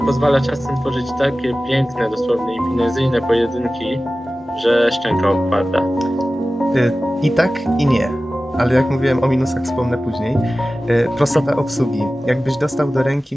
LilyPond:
<<
  \new Staff \with { instrumentName = "Grand piano" } { \time 3/4 \key f \phrygian \tempo 4 = 70 << { b''8 r2 r8 | c'''8 r2 r8 | bes''8 r2 r8 | r16 c'''16 r8. bes''16 r8. a''16 r8 |
r16 bes''16 r2 r8 | } \\ { r16 <fis'' b''>16 b'16 <fis'' b''>16 b''16 <fis'' b''>16 b'16 <fis'' b''>16 fis''16 <fis'' b''>16 b'16 <fis'' b''>16 | r16 <f'' a''>16 c''16 <f'' a''>16 a''16 <f'' a''>16 c''16 <f'' a''>16 f''16 <f'' a''>16 c''16 <f'' a''>16 | r16 <des'' bes''>16 bes'16 <des'' bes''>16 bes''16 <des'' bes''>16 bes'16 <des'' bes''>16 des''16 <des'' bes''>16 bes'16 <des'' bes''>16 | ges''16 c''16 ges'16 <c'' c'''>16 f''16 des''16 f'16 <des'' bes''>16 f''16 ees''16 f'16 <ees'' a''>16 |
f''16 des''16 f'16 <des'' bes''>16 bes''16 <des'' bes''>16 f'16 <des'' bes''>16 des''16 <des'' bes''>16 f'16 <des'' bes''>16 | } >> }
  \new Staff \with { instrumentName = "Grand piano" } { \time 3/4 \key f \phrygian dis,4 b8 b8 r8 b8 | f,4 c'8 c'8 r8 c'8 | ges,16 des'8 des'16 bes8 bes16 des'8 des'16 bes8 | ees,4 f,4 f,4 |
bes,,4 des'8 des'8 r8 des'8 | }
>>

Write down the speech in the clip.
pozwala czasem tworzyć takie piękne, dosłownie i finezyjne pojedynki, że szczęka opada. y, I tak, i nie. ale jak mówiłem o minusach wspomnę później. E, prostota obsługi. Jakbyś dostał do ręki,